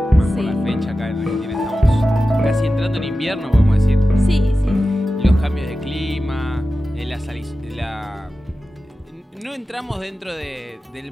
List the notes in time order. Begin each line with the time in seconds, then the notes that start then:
Already playing: D3 A3 E4 F#4 B4 G5
0.12 E2 B2 E3 G3 D4 E4, kick, closed hi-hat
0.68 E3 G3 D4 E4, cross-stick, closed hi-hat
1.26 E3 G3 D4 E4, cross-stick, closed hi-hat
1.55 E3 G3 D4 E4 G#5
1.59 A5
1.72 E5
1.82 A1 A2 E3 B3 C#4 E4, kick, closed hi-hat
1.89 A5
2.02 E5
2.11 G#5
2.16 A5
2.30 E5
2.39 E3 B3 C#4 E4, cross-stick, closed hi-hat
2.43 C#5
2.68 B3 C#4 E4
2.96 E3 B3 C#4 E4, cross-stick, closed hi-hat
3.25 B3 C#4 E4
3.53 G1 G3 B3 D4 A4, kick, closed hi-hat
4.10 G3 B3 D4 A4, cross-stick, closed hi-hat
4.39 B3 D4 A4
4.67 G3 B3 D4 A4, cross-stick, closed hi-hat
5.20 D2 D3
5.24 F#3, kick, snare
5.30 A3 D4
5.38 E4